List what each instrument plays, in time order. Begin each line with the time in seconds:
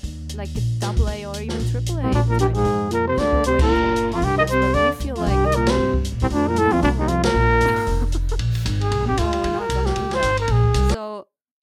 0.03 upright bass D#2, kick, open hi-hat
0.29 closed hi-hat
0.45 open hi-hat
0.55 upright bass A#1, kick, open hi-hat
0.82 snare, closed hi-hat
0.97 upright bass E2, kick, open hi-hat
1.07 upright bass D#2, kick, open hi-hat
1.34 closed hi-hat
1.49 snare
1.59 upright bass A#1, kick, open hi-hat
1.86 closed hi-hat
2.03 baritone saxophone C2, trumpet C4
2.12 upright bass A#1, baritone saxophone D2, trumpet D4, kick, open hi-hat
2.29 baritone saxophone A#2, trumpet A#4
2.39 baritone saxophone G2, trumpet G4, closed hi-hat
2.54 baritone saxophone G#2, trumpet G#4, open hi-hat
2.65 upright bass F2, kick, open hi-hat
2.90 baritone saxophone A#2, trumpet A#4, closed hi-hat
3.07 baritone saxophone C3, trumpet C5
3.17 upright bass D2, baritone saxophone D3, trumpet D5, kick, snare, open hi-hat
3.33 kick
3.44 baritone saxophone C3, trumpet C5, closed hi-hat
3.59 baritone saxophone A#2, trumpet A#4, kick, crash
3.70 upright bass G1
3.96 closed hi-hat
4.11 baritone saxophone F2, trumpet F4, open hi-hat
4.22 upright bass C2, baritone saxophone G2, trumpet G4, kick, open hi-hat
4.38 baritone saxophone D#3, trumpet D#5
4.47 trumpet C5, closed hi-hat
4.52 baritone saxophone C3
4.62 open hi-hat
4.74 upright bass D#2, baritone saxophone D3, trumpet D5, kick, open hi-hat
5.00 upright bass D2, closed hi-hat
5.15 baritone saxophone F2, trumpet F4, open hi-hat
5.26 upright bass C2, baritone saxophone G2, trumpet G4, kick, open hi-hat
5.45 baritone saxophone D#3, trumpet D#5
5.52 trumpet A#4, closed hi-hat
5.56 baritone saxophone A#2
5.67 trumpet C5, snare, ride
5.71 baritone saxophone C3
5.77 upright bass G2
5.93 kick
6.05 closed hi-hat
6.12 upright bass A#2
6.20 baritone saxophone C2, upright bass E2, trumpet C4, open hi-hat
6.30 baritone saxophone D2, upright bass F2, trumpet D4, kick, open hi-hat
6.48 baritone saxophone A#2, trumpet A#4
6.56 baritone saxophone A2, trumpet A4, closed hi-hat
6.70 upright bass D#2, baritone saxophone F2, trumpet F4, open hi-hat
6.82 upright bass C2, baritone saxophone D2, trumpet D4, kick, open hi-hat
6.99 baritone saxophone D#2, trumpet D#4
7.08 baritone saxophone F2, trumpet F4, closed hi-hat
7.23 baritone saxophone A#2, trumpet A#4, snare, ride
7.34 upright bass A#1
7.61 upright bass G#1, closed hi-hat
7.76 open hi-hat
7.87 upright bass F1, kick, open hi-hat
8.12 closed hi-hat
8.29 open hi-hat
8.39 upright bass A#1, kick, ride
8.55 ride
8.65 upright bass G#1, kick, hi-hat pedal, ride
8.81 trumpet G#4, ride
8.91 upright bass C2, kick, ride
9.00 upright bass A#1
9.08 upright bass G#1, trumpet G4
9.17 upright bass D2, trumpet F4, kick, hi-hat pedal, ride
9.33 ride
9.44 upright bass D#2, kick, ride
9.59 trumpet A#4, muted upright bass stroke
9.69 upright bass C2, kick, hi-hat pedal, ride
9.86 trumpet G4, snare
9.96 upright bass C#2, kick, ride
10.11 trumpet C5, snare, ride
10.22 upright bass G#1, kick, hi-hat pedal, ride
10.37 trumpet A#4, ride
10.48 upright bass A#1, trumpet G#4, kick, ride
10.64 kick
10.74 upright bass C2, kick, hi-hat pedal, ride
10.89 snare, ride